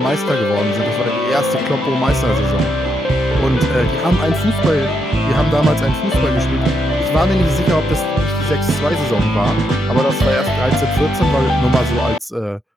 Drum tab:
CC |----------------|----------------|----------------|----------------|
HH |----------------|o---o---o---o---|o---o---o---o---|o---o---o---o---|
SD |----------------|----o-------o---|----o-----o-o---|----o-------o---|
BD |----------------|o-------o-o---o-|o-------o-o---o-|o-------o-o---o-|

CC |----------------|x---------------|
HH |o---o-----------|----o---o---o---|
SD |----o---o-ooo-oo|----o-------o---|
BD |o-------o-------|o-----o-o-------|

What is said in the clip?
Meister geworden sind. Das war ja die erste Kloppo-Meistersaison. Und äh, die haben einen Fußball, die haben damals einen Fußball gespielt. Ich war mir nicht sicher, ob das nicht die 6-2-Saison war, aber das war erst 13, 14, weil nur mal so als äh,